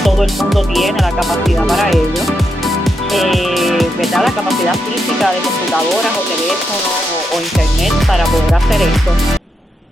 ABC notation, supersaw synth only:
X:1
M:4/4
L:1/16
Q:1/4=128
K:Em
V:1 name="Supersaw synth"
[G,B,DEB] z2 [G,B,DEd]3 [G,B,DEB] z2 [G,B,DEB]4 [G,B,DEd]3 | [G,B,DEB] z2 [G,B,DEd]3 [G,B,DEB] z2 [G,B,DEB]4 [G,B,DEd]3 | [A,B,DFB] z2 [A,B,DFd]3 [A,B,DFB] z [A,B,DFB] z2 [A,B,DFd]3 [A,B,DFB] z | [A,B,DFB] z2 [A,B,DFd] [A,B,DFB] z2 [A,B,DFd] [A,B,DFB] z [A,B,DFB] z4 z |
[G,B,DEB] z2 [G,B,DEd]3 [G,B,DEB] z2 [G,B,DEB]4 [G,B,DEd]3 |]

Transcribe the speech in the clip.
todo el mundo tiene la capacidad para ello. Eh, ¿Verdad? La capacidad física de computadoras o teléfonos o, internet para poder hacer esto.